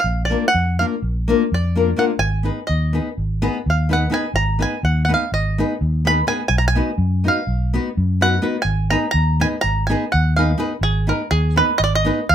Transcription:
0.00 five-string banjo F5
0.04 fingered electric bass A#1
0.25 five-string banjo D5
0.30 nylon-string guitar A#3 D4 F4 A#4
0.48 five-string banjo F#5
0.54 fingered electric bass F2
0.79 nylon-string guitar A#3 D4 F4 A#4, five-string banjo F5
1.02 fingered electric bass A#1
1.28 nylon-string guitar A#3 D4 F4 A#4
1.52 fingered electric bass F2, five-string banjo D5
1.76 nylon-string guitar A#3 D4 F4 A#4
1.96 nylon-string guitar A#3 D4 F4 A#4, five-string banjo F#5
2.19 fingered electric bass G#1, five-string banjo G#5
2.43 nylon-string guitar B3 D#4 G#4 B4
2.67 fingered electric bass D#2, five-string banjo D#5
2.93 nylon-string guitar B3 D#4 G#4 B4
3.18 fingered electric bass G#1
3.42 nylon-string guitar B3 D#4 G#4 B4
3.66 fingered electric bass D#2, five-string banjo F5
3.89 nylon-string guitar B3 D#4 G#4 B4, five-string banjo F#5
4.10 nylon-string guitar B3 D#4 G#4 B4
4.14 five-string banjo G#5
4.34 fingered electric bass G#1, five-string banjo A#5
4.59 nylon-string guitar B3 D#4 G#4 B4, five-string banjo G#5
4.83 fingered electric bass D#2, five-string banjo F#5
5.05 nylon-string guitar B3, five-string banjo F#5
5.09 nylon-string guitar D#4 G#4 B4
5.14 five-string banjo F5
5.32 fingered electric bass G#1, five-string banjo D#5
5.58 nylon-string guitar B3 D#4 G#4 B4
5.81 fingered electric bass D#2
6.05 nylon-string guitar B3 D#4 G#4 B4, five-string banjo B5
6.27 nylon-string guitar B3 D#4 G#4 B4, five-string banjo G#5
6.48 fingered electric bass B1, five-string banjo G#5
6.58 five-string banjo A#5
6.68 five-string banjo G#5
6.75 nylon-string guitar B3 D#4 F#4 B4
6.98 fingered electric bass F#2
7.24 nylon-string guitar B3 D#4 F#4 B4
7.28 five-string banjo F5
7.47 fingered electric bass B1
7.74 nylon-string guitar B3 D#4 F#4 B4
7.97 fingered electric bass F#2
8.21 nylon-string guitar B3 D#4 F#4 B4, five-string banjo F#5
8.42 nylon-string guitar B3 D#4 F#4 B4
8.62 fingered electric bass G#1, five-string banjo G#5
8.90 nylon-string guitar B3 D#4 G#4 B4, five-string banjo A#5
9.11 fingered electric bass D#2, five-string banjo A#5
9.40 nylon-string guitar B3 D#4 G#4 B4, five-string banjo G#5
9.61 fingered electric bass G#1, five-string banjo A#5
9.87 nylon-string guitar B3 D#4 G#4, five-string banjo G#5
9.91 nylon-string guitar B4
10.12 fingered electric bass D#2, five-string banjo F#5
10.36 nylon-string guitar B3 D#4 G#4 B4, five-string banjo F5
10.58 nylon-string guitar B3 D#4 G#4 B4
10.81 fingered electric bass G#1, five-string banjo G#4
11.07 nylon-string guitar B3 D#4 G#4 B4, five-string banjo A#4
11.31 fingered electric bass D#2, five-string banjo G#4
11.56 nylon-string guitar B3 D#4 G#4 B4, five-string banjo B4
11.78 fingered electric bass G#1, five-string banjo D#5
11.84 five-string banjo D5
11.95 five-string banjo D#5
12.05 nylon-string guitar B3 D#4 G#4 B4
12.29 fingered electric bass D#2, five-string banjo F5

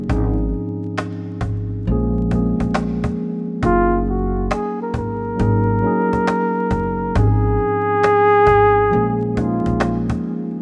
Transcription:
Already playing: tine electric piano F#3 A#3 C#4 D#4 G4 G#4
0.08 upright bass G#1, tine electric piano G#2 F3 C4 C#4 D#4, cajon bass
0.13 tine electric piano G#4
0.38 cajon slap
0.54 cajon slap
0.83 cajon slap
0.98 cajon slap
1.27 cajon slap
1.41 upright bass G#1, cajon bass
1.70 cajon slap
1.85 upright bass A#1, tine electric piano F3 G#3, cajon slap
1.90 tine electric piano A#3 C#4 G#4
2.14 cajon slap
2.31 tine electric piano F3 G#3 A#3 C4, cajon bass
2.35 tine electric piano G#4
2.41 tine electric piano C#4
2.59 upright bass A#1, cajon bass, cajon slap
2.74 cajon slap
3.04 cajon bass
3.18 cajon slap
3.46 cajon slap
3.61 upright bass F#1, tine electric piano F#3 A#3 C#4 D#4, cajon bass
3.65 flugelhorn F4, tine electric piano G#4
3.92 cajon slap
4.07 flugelhorn F#4, cajon slap
4.36 cajon slap
4.51 flugelhorn G#4, cajon slap
4.80 flugelhorn A#4, cajon slap
4.94 upright bass G#1, cajon bass
4.98 flugelhorn A#4
5.23 cajon slap
5.36 tine electric piano F#3 A#3 C#4 D#4, cajon bass
5.40 upright bass G#1, tine electric piano G#4
5.67 cajon slap
5.82 tine electric piano F#3 A#3 C#4 D#4, cajon slap
5.87 tine electric piano G#4
6.13 cajon bass
6.27 cajon slap
6.55 cajon slap
6.71 upright bass F#1, cajon bass
6.98 cajon slap
7.15 upright bass G#1, tine electric piano G#2 F3 C4 C#4, flugelhorn G#4, cajon bass
7.20 tine electric piano D#4 G4
7.27 tine electric piano G#4
7.44 cajon slap
7.60 cajon slap
7.89 cajon slap
8.03 cajon slap
8.33 cajon slap
8.47 upright bass G#1, cajon bass
8.76 cajon slap
8.90 upright bass A#1, tine electric piano F3 G#3 A#3 C#4, cajon slap
8.95 tine electric piano G#4
9.20 cajon slap
9.34 tine electric piano F3 G#3 A#3 C#4, cajon bass
9.39 tine electric piano D#4, flugelhorn F4
9.66 upright bass A#1, cajon bass
9.80 cajon slap
10.10 cajon bass
10.24 cajon slap
10.51 cajon slap

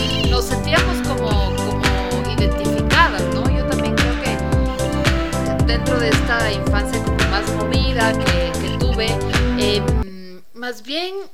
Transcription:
Already playing: analog synth pad C3 A3 E4, grand piano C4 E4 A4 C5, downlifter
0.10 fingered electric bass A1, closed hi-hat
0.24 fingered electric bass G1, analog synth pad G3 B3 D4, analog polysynth G3 G4, kick, closed hi-hat
0.37 closed hi-hat
0.50 fingered electric bass G1, grand piano B3 D4 G4 B4, open hi-hat
0.64 fingered electric bass G1, closed hi-hat
0.77 fingered electric bass G1, analog polysynth B3 B4, kick, clap, closed hi-hat
1.04 fingered electric bass G1, grand piano B3 D4 G4 B4, analog polysynth B3 B4, open hi-hat
1.18 fingered electric bass D2, closed hi-hat
1.31 fingered electric bass G1, analog polysynth B3 B4, kick, closed hi-hat
1.44 fingered electric bass G1
1.58 fingered electric bass G2, grand piano B3 D4 G4 B4, open hi-hat
1.71 fingered electric bass G1, closed hi-hat
1.84 fingered electric bass G1, kick, clap, closed hi-hat
1.98 closed hi-hat
2.11 fingered electric bass D2, grand piano B3 D4 G4 B4, analog polysynth B3 B4, open hi-hat
2.25 fingered electric bass G1, closed hi-hat
2.38 fingered electric bass D2, analog synth pad F3 A3, analog polysynth D4 D5, kick, closed hi-hat
2.51 closed hi-hat
2.65 fingered electric bass D2, grand piano A3 D4 F4 A4, open hi-hat
2.78 fingered electric bass D2, kick, closed hi-hat
2.92 fingered electric bass D2, kick, clap, closed hi-hat
3.18 fingered electric bass D2, grand piano A3 D4 F4 A4, analog polysynth C4 C5, open hi-hat
3.32 fingered electric bass A1, closed hi-hat
3.45 fingered electric bass A1, analog polysynth D4 D5, kick, closed hi-hat
3.59 fingered electric bass D2
3.72 fingered electric bass D2, grand piano A3 D4 F4 A4, open hi-hat
3.85 fingered electric bass D2, closed hi-hat
3.99 fingered electric bass A1, kick, clap, closed hi-hat
4.12 closed hi-hat
4.25 fingered electric bass D2, grand piano C4 E4 G4 C5, open hi-hat
4.39 fingered electric bass D2, closed hi-hat
4.52 fingered electric bass C2, analog synth pad E3 G3 C4, analog polysynth C4 C5, kick, closed hi-hat
4.66 closed hi-hat
4.79 fingered electric bass C2, grand piano C4 E4 G4 C5, analog polysynth D4 D5, open hi-hat
4.92 fingered electric bass C2, closed hi-hat
5.06 fingered electric bass C2, analog polysynth E4 E5, kick, clap, closed hi-hat
5.33 fingered electric bass C2, grand piano C4 E4 G4 C5, open hi-hat
5.46 fingered electric bass G1, closed hi-hat
5.59 fingered electric bass C2, analog polysynth D4 D5, kick, closed hi-hat
5.73 fingered electric bass C2
5.86 fingered electric bass G1, grand piano C4 E4 G4 C5, open hi-hat
6.00 fingered electric bass C2, closed hi-hat
6.13 fingered electric bass C2, kick, clap, closed hi-hat
6.26 closed hi-hat
6.40 fingered electric bass G1, grand piano C4 E4 G4 C5, open hi-hat
6.53 fingered electric bass C2, closed hi-hat
6.67 fingered electric bass A1, analog synth pad E3 A3, analog polysynth C4 C5, kick, closed hi-hat
6.80 closed hi-hat
6.93 fingered electric bass A1, grand piano C4 E4 A4 C5, open hi-hat
7.07 fingered electric bass A1, kick, closed hi-hat
7.20 fingered electric bass A1, analog polysynth E4 E5, kick, clap, closed hi-hat
7.47 fingered electric bass A1, grand piano C4 E4 A4 C5, analog polysynth C4 C5, open hi-hat
7.60 fingered electric bass E2, closed hi-hat
7.74 fingered electric bass A1, kick, closed hi-hat
7.87 fingered electric bass A1
8.00 fingered electric bass A2, grand piano C4 E4 A4 C5, open hi-hat
8.14 fingered electric bass A1, closed hi-hat
8.27 fingered electric bass A1, kick, clap, closed hi-hat
8.41 closed hi-hat
8.54 fingered electric bass E2, grand piano C4 E4 A4 C5, open hi-hat
8.67 fingered electric bass A1, closed hi-hat
8.81 fingered electric bass G1, analog synth pad D3 G3 B3, analog polysynth G3 G4, kick, closed hi-hat
8.94 closed hi-hat
9.08 fingered electric bass G1, grand piano B3 D4 G4 B4, open hi-hat
9.21 fingered electric bass G1, closed hi-hat
9.34 fingered electric bass G1, analog polysynth B3 B4, kick, clap, closed hi-hat
9.61 fingered electric bass G1, grand piano B3 D4 G4 B4, open hi-hat
9.75 fingered electric bass D2, closed hi-hat
9.88 fingered electric bass G1, analog polysynth A3 A4, kick, closed hi-hat

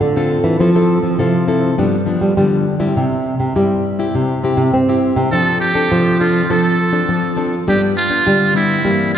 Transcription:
0.01 nylon-string guitar A2 D3
0.16 nylon-string guitar C4 F4 A4
0.44 nylon-string guitar E3
0.60 nylon-string guitar F3 C4 E4 A4
0.75 nylon-string guitar C4 E4 A4
1.03 nylon-string guitar F3
1.18 nylon-string guitar C3 F3 C4 E4 A4
1.48 nylon-string guitar C4 E4 A4
1.78 nylon-string guitar G2 F3 G3 B3 D4
2.06 nylon-string guitar F3 B3 D4
2.21 nylon-string guitar G3
2.37 nylon-string guitar D3 F3 G3 B3 D4
2.80 nylon-string guitar G3 C4 E4 G4
2.96 nylon-string guitar C3
3.40 nylon-string guitar C3
3.55 nylon-string guitar G2 G3 C4 E4 G4
3.99 nylon-string guitar C4 E4 G4
4.15 nylon-string guitar C3
4.44 nylon-string guitar C4 E4 G4
4.57 nylon-string guitar C3
4.73 nylon-string guitar G2 C4
4.89 nylon-string guitar C4 E4 G4
5.16 nylon-string guitar C3
5.32 nylon-string guitar F3 C4 D4 A4, muted trumpet A4
5.60 muted trumpet G4
5.74 nylon-string guitar C4 D4 A4
5.92 nylon-string guitar C3 F3
6.20 nylon-string guitar C4 D4 A4, muted trumpet F4
6.50 nylon-string guitar F3 C4 D4 A4, muted trumpet A4
6.93 nylon-string guitar C4 D4 A4
7.09 nylon-string guitar F3
7.36 nylon-string guitar C4 D4 A4
7.67 nylon-string guitar G2 G3 B3 D4, muted trumpet G4
7.97 muted trumpet F4
8.10 nylon-string guitar G3 B3 D4
8.26 nylon-string guitar D3 G3
8.54 nylon-string guitar G3 B3 D4, muted trumpet E4
8.84 nylon-string guitar G2 E3 G3 A#3 C4

